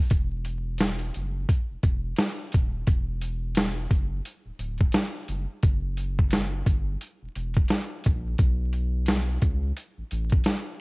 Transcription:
0.10 E1, kick, closed hi-hat
0.45 closed hi-hat
0.78 snare, closed hi-hat
0.99 closed hi-hat
1.14 F#1, closed hi-hat
1.49 kick, closed hi-hat
1.71 E1
1.83 E1, kick, closed hi-hat
2.17 snare, closed hi-hat
2.52 D#1, kick, closed hi-hat
2.87 E1, kick, closed hi-hat
3.21 closed hi-hat
3.55 snare, closed hi-hat
3.91 F#1, kick, closed hi-hat
4.25 closed hi-hat
4.46 D1
4.59 D1, closed hi-hat
4.78 kick, closed hi-hat
4.92 snare, closed hi-hat
5.28 F#1, closed hi-hat
5.63 F#1, kick, closed hi-hat
5.97 closed hi-hat
6.19 kick
6.30 snare, closed hi-hat
6.66 G1, kick, closed hi-hat
7.01 closed hi-hat
7.23 E1
7.35 E1, closed hi-hat
7.54 kick, closed hi-hat
7.68 snare, closed hi-hat
8.04 A#1, kick, closed hi-hat
8.38 B1, kick, closed hi-hat
8.73 closed hi-hat
9.06 snare, closed hi-hat
9.42 C#2, kick, closed hi-hat
9.77 closed hi-hat
9.98 A1
10.11 A1, closed hi-hat
10.30 kick, closed hi-hat
10.44 snare, closed hi-hat

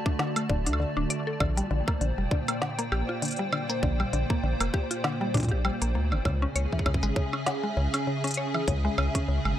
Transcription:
Already playing: D3 A3 F#4 D5 A5
0.06 D4, kick
0.19 D3, snare
0.36 A3, closed hi-hat, high woodblock
0.49 D1 D3, kick
0.66 D2 D4, closed hi-hat
0.73 high woodblock
0.80 D3
0.97 D1 D4
1.10 D5, closed hi-hat
1.27 A4
1.40 A#1 A#2 D3, kick, high woodblock
1.54 G3 A#3, closed hi-hat
1.71 A#1 D3
1.83 C5
1.88 A#3, kick, high woodblock
2.01 A#1 D3, closed hi-hat
2.07 G5
2.18 F1 G3
2.31 D3, kick
2.48 A#3, closed hi-hat, high woodblock
2.62 D3, snare
2.79 A#3, closed hi-hat
2.92 A#1 G4, high woodblock
3.09 F4
3.22 D3, closed hi-hat
3.25 closed hi-hat
3.28 closed hi-hat
3.31 closed hi-hat
3.32 closed hi-hat
3.39 G3
3.53 D3, high woodblock
3.69 A#3, closed hi-hat
3.83 A#1 D3, kick
4.00 G3, high woodblock
4.13 A#1 D3, closed hi-hat
4.30 A#3, kick
4.43 A#1 D3
4.60 F1 A#3, closed hi-hat, high woodblock
4.74 G4, kick
4.91 F4, closed hi-hat
5.04 D3, snare, high woodblock
5.21 G3
5.34 A#2 D4, kick, closed hi-hat
5.37 kick, closed hi-hat
5.40 kick, closed hi-hat
5.43 kick, closed hi-hat
5.44 kick, closed hi-hat
5.49 A#1 G4, kick, closed hi-hat
5.65 G3, high woodblock
5.82 A#1 A#3, closed hi-hat
5.95 D2 A#3
6.12 G1 D3, high woodblock
6.25 C#2 C#3, kick, high woodblock
6.35 C#4
6.42 C#4 G#5
6.52 C#2 G#4 C#5, closed hi-hat
6.73 E3, kick
6.79 kick
6.86 C#2 C#3, kick, high woodblock
6.94 E5, kick
7.03 G#1 G#3, closed hi-hat
7.16 C#3, kick
7.33 C#4, high woodblock
7.46 C#3, snare, closed hi-hat
7.63 G#3
7.77 C#2 C#3
7.94 C#4, closed hi-hat, high woodblock
8.07 C#3
8.24 C#4, closed hi-hat
8.27 closed hi-hat
8.31 closed hi-hat
8.34 C#5, closed hi-hat
8.54 E3, high woodblock
8.68 C#2 C#3, kick, closed hi-hat
8.85 G#3
8.98 C#2 C#3, high woodblock
9.15 C#4, kick, closed hi-hat
9.28 C#2 C#3
9.45 G#1 G#3, high woodblock

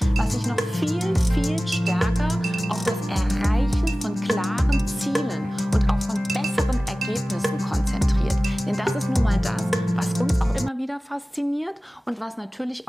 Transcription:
Already playing: C4 D#4
0.01 A2, kick, closed hi-hat, shaker
0.16 A3, claves, shaker
0.22 shaker
0.26 A2, closed hi-hat, shaker
0.31 shaker
0.36 shaker
0.40 C4, closed hi-hat, shaker
0.45 shaker
0.58 A2, cross-stick, closed hi-hat, shaker
0.73 F3, shaker
0.87 A2, shaker
1.01 A3, closed hi-hat, shaker
1.15 A2, kick, closed hi-hat, shaker
1.18 closed hi-hat
1.21 closed hi-hat
1.23 closed hi-hat
1.25 closed hi-hat
1.27 C4, closed hi-hat
1.44 A2, closed hi-hat, shaker
1.58 F3, closed hi-hat, shaker
1.72 A2, closed hi-hat, claves, shaker
1.87 A3, claves, shaker
2.01 A2, kick, cross-stick, shaker
2.16 C4, closed hi-hat, shaker
2.30 A#2, closed hi-hat, shaker
2.44 G3, claves, shaker
2.54 claves
2.58 A#2, closed hi-hat, shaker
2.63 claves
2.73 A#3, closed hi-hat, shaker
2.76 closed hi-hat
2.78 closed hi-hat
2.80 closed hi-hat
2.82 closed hi-hat
2.85 A#2, cross-stick, closed hi-hat
2.87 closed hi-hat, shaker
3.01 D4, shaker
3.16 A#2, kick, closed hi-hat, shaker
3.30 G3, closed hi-hat, shaker
3.44 A#2, kick, closed hi-hat, shaker
3.59 A#3
3.73 D4, kick, closed hi-hat
3.87 A#3, closed hi-hat, claves, shaker
4.01 D4, closed hi-hat, shaker
4.15 G3, shaker
4.30 A#2, cross-stick, shaker
4.44 G3, closed hi-hat, shaker
4.58 C3, kick, closed hi-hat, shaker
4.72 G3, claves, shaker
4.79 closed hi-hat
4.87 C3, shaker
5.01 G3, closed hi-hat, shaker
5.15 C3, cross-stick, closed hi-hat, shaker
5.30 C4, shaker
5.44 C3
5.58 G3, closed hi-hat, shaker
5.73 C3, kick, closed hi-hat, shaker
5.87 G3
6.01 C3, closed hi-hat, shaker
6.09 shaker
6.16 C4, closed hi-hat
6.25 closed hi-hat
6.30 C3, closed hi-hat, claves, shaker
6.35 closed hi-hat
6.44 G3, claves, shaker
6.58 C3, kick, cross-stick, shaker
6.73 G3, closed hi-hat, shaker
6.87 C3, closed hi-hat, shaker
7.01 C4, claves, shaker
7.16 C3, closed hi-hat, shaker
7.30 G3, closed hi-hat, shaker
7.44 C3, cross-stick, closed hi-hat, shaker
7.59 G3, shaker
7.73 C3, kick, shaker
7.87 C4, closed hi-hat, shaker
8.01 C3, kick, closed hi-hat, shaker
8.16 G3
8.30 C3, kick, closed hi-hat, shaker
8.44 G3, closed hi-hat, claves, shaker
8.58 C3, closed hi-hat, shaker
8.73 C4, shaker
8.87 C3, cross-stick, shaker
9.01 G3, closed hi-hat, shaker
9.16 A2, kick, closed hi-hat, shaker
9.30 F3, shaker
9.44 A2, shaker
9.59 A3, closed hi-hat, shaker
9.73 A2, cross-stick, closed hi-hat, shaker
9.87 F3, shaker
10.02 A2, shaker
10.15 F3, closed hi-hat, shaker
10.29 A2, kick, closed hi-hat, shaker
10.34 shaker
10.37 shaker
10.41 A3, shaker
10.45 shaker
10.48 shaker
10.52 shaker
10.55 A2, closed hi-hat, shaker
10.59 shaker

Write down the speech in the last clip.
was sich noch viel viel stärker auf das Erreichen von klaren Zielen und auch von besseren Ergebnissen konzentriert. Denn das ist nun mal das, was uns auch immer wieder fasziniert und was natürlich